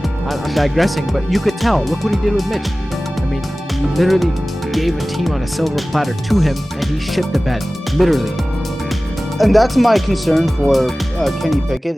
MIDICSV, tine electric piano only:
0, 0, Header, 1, 2, 480
1, 0, Start_track
1, 0, Tempo, 521739
1, 40, Time_signature, 4, 2, 24, 8
1, 10830, End_track
2, 0, Start_track
2, 0, Title_t, "Tine electric piano"
2, 0, Program_c, 0, 4
2, 25, Note_on_c, 0, 52, 84
2, 32, Note_on_c, 0, 60, 74
2, 39, Note_on_c, 0, 62, 78
2, 47, Note_on_c, 0, 70, 94
2, 726, Note_off_c, 0, 52, 0
2, 730, Note_off_c, 0, 60, 0
2, 733, Note_off_c, 0, 62, 0
2, 737, Note_off_c, 0, 70, 0
2, 751, Note_on_c, 0, 52, 72
2, 758, Note_on_c, 0, 60, 68
2, 764, Note_on_c, 0, 62, 68
2, 771, Note_on_c, 0, 70, 81
2, 1702, Note_off_c, 0, 52, 0
2, 1706, Note_off_c, 0, 60, 0
2, 1709, Note_off_c, 0, 62, 0
2, 1712, Note_off_c, 0, 70, 0
2, 1954, Note_on_c, 0, 53, 74
2, 1959, Note_on_c, 0, 60, 70
2, 1963, Note_on_c, 0, 64, 72
2, 1964, Note_on_c, 0, 69, 89
2, 2117, Note_off_c, 0, 53, 0
2, 2120, Note_off_c, 0, 60, 0
2, 2122, Note_off_c, 0, 64, 0
2, 2122, Note_off_c, 0, 69, 0
2, 2669, Note_on_c, 0, 53, 87
2, 2674, Note_on_c, 0, 60, 78
2, 2681, Note_on_c, 0, 64, 78
2, 2688, Note_on_c, 0, 74, 89
2, 3494, Note_off_c, 0, 53, 0
2, 3496, Note_off_c, 0, 60, 0
2, 3500, Note_off_c, 0, 64, 0
2, 3503, Note_off_c, 0, 74, 0
2, 3527, Note_on_c, 0, 53, 87
2, 3529, Note_on_c, 0, 60, 76
2, 3532, Note_on_c, 0, 64, 80
2, 3534, Note_on_c, 0, 69, 94
2, 3851, Note_off_c, 0, 53, 0
2, 3852, Note_off_c, 0, 60, 0
2, 3854, Note_off_c, 0, 64, 0
2, 3855, Note_off_c, 0, 69, 0
2, 3865, Note_on_c, 0, 53, 90
2, 3872, Note_on_c, 0, 60, 79
2, 3878, Note_on_c, 0, 62, 76
2, 3883, Note_on_c, 0, 69, 93
2, 4566, Note_off_c, 0, 53, 0
2, 4570, Note_off_c, 0, 60, 0
2, 4572, Note_off_c, 0, 62, 0
2, 4575, Note_off_c, 0, 69, 0
2, 4586, Note_on_c, 0, 53, 71
2, 4594, Note_on_c, 0, 60, 69
2, 4600, Note_on_c, 0, 62, 68
2, 4604, Note_on_c, 0, 69, 84
2, 5767, Note_off_c, 0, 53, 0
2, 5770, Note_off_c, 0, 60, 0
2, 5774, Note_off_c, 0, 62, 0
2, 5776, Note_off_c, 0, 69, 0
2, 5795, Note_on_c, 0, 55, 75
2, 5798, Note_on_c, 0, 58, 70
2, 5800, Note_on_c, 0, 64, 71
2, 5803, Note_on_c, 0, 69, 85
2, 5958, Note_off_c, 0, 55, 0
2, 5959, Note_off_c, 0, 58, 0
2, 5960, Note_off_c, 0, 64, 0
2, 5962, Note_off_c, 0, 69, 0
2, 6507, Note_on_c, 0, 55, 82
2, 6511, Note_on_c, 0, 58, 75
2, 6519, Note_on_c, 0, 64, 80
2, 6525, Note_on_c, 0, 72, 94
2, 7333, Note_off_c, 0, 55, 0
2, 7335, Note_off_c, 0, 58, 0
2, 7339, Note_off_c, 0, 64, 0
2, 7342, Note_off_c, 0, 72, 0
2, 7359, Note_on_c, 0, 52, 85
2, 7366, Note_on_c, 0, 60, 75
2, 7368, Note_on_c, 0, 62, 78
2, 7369, Note_on_c, 0, 70, 97
2, 7688, Note_off_c, 0, 52, 0
2, 7691, Note_off_c, 0, 60, 0
2, 7692, Note_off_c, 0, 62, 0
2, 7692, Note_off_c, 0, 70, 0
2, 7706, Note_on_c, 0, 52, 91
2, 7710, Note_on_c, 0, 60, 79
2, 7716, Note_on_c, 0, 62, 75
2, 7722, Note_on_c, 0, 70, 101
2, 8406, Note_off_c, 0, 52, 0
2, 8409, Note_off_c, 0, 60, 0
2, 8411, Note_off_c, 0, 62, 0
2, 8415, Note_off_c, 0, 70, 0
2, 8425, Note_on_c, 0, 52, 73
2, 8434, Note_on_c, 0, 60, 71
2, 8440, Note_on_c, 0, 62, 70
2, 8442, Note_on_c, 0, 70, 82
2, 9379, Note_off_c, 0, 52, 0
2, 9384, Note_off_c, 0, 60, 0
2, 9386, Note_off_c, 0, 62, 0
2, 9388, Note_off_c, 0, 70, 0
2, 9636, Note_on_c, 0, 53, 81
2, 9642, Note_on_c, 0, 60, 75
2, 9644, Note_on_c, 0, 64, 74
2, 9645, Note_on_c, 0, 69, 82
2, 9798, Note_off_c, 0, 53, 0
2, 9801, Note_off_c, 0, 60, 0
2, 9802, Note_off_c, 0, 64, 0
2, 9803, Note_off_c, 0, 69, 0
2, 10350, Note_on_c, 0, 53, 87
2, 10358, Note_on_c, 0, 60, 77
2, 10364, Note_on_c, 0, 64, 79
2, 10370, Note_on_c, 0, 74, 93
2, 10830, Note_off_c, 0, 53, 0
2, 10830, Note_off_c, 0, 60, 0
2, 10830, Note_off_c, 0, 64, 0
2, 10830, Note_off_c, 0, 74, 0
2, 10830, End_track
0, 0, End_of_file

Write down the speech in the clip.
I'm digressing. But you could tell. Look what he did with Mitch. I mean, you literally gave a team on a silver platter to him, and he shit the bed. Literally. And that's my concern for uh, Kenny Pickett.